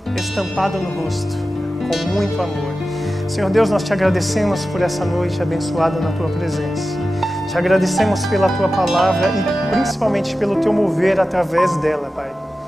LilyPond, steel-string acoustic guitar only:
\new Staff \with { instrumentName = "Steel-string acoustic guitar" } { \time 4/4 \key g \mixolydian \tempo 4 = 121 << { b16 d'16 a'8 d'8 f'2 b16 d'16 | d'8 a'8 d'8 f'2 d'8 | d'8 a'8 d'8 f'2 d'8 | d'8 a'8 d'8 f'2 d'8 |
b4. b16 d'8. b8 g'8 b8 | } \\ { g,4 d4 g,4 d4 | g,4 d4 g,4 d4 | g,4 d4 g,4 d4 | g,4 d4 g,4 d4 |
g,4 d4 g,4 d4 | } >> }